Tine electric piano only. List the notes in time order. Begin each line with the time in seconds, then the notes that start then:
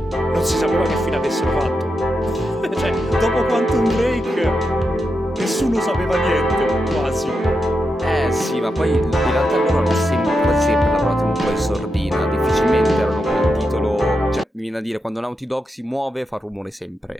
Already playing: E3 F3 A#3 C4 D4 A5
0.12 F3 A3 C4 E4 G4
0.70 F3 G#3 C4 E4 G4
0.76 A3
1.44 F3 A3 C4 E4 G4
2.00 F3 A3 C4 E4 A4
2.75 F3 A3 C4 E4 A4
3.12 F3 A3 C4 E4 G4
4.45 F3 G#3 C4 E4 G4
4.52 A3
5.76 F3 A3 C4 E4 G4
6.13 F3 A3 C4 E4 G4
7.45 F3 A3 C4 E4 A4
8.00 F3 A3 C4 E4 G4
9.13 F3 A3 C4 D4 E4
10.26 F3 A3 C4 D4 E4
11.00 F3 A3 C4 D4 F4
12.11 F3 A3 C4 D4 G4
13.25 F3 A3 C4 D4 F4
13.99 F3 A3 C4 D4 G4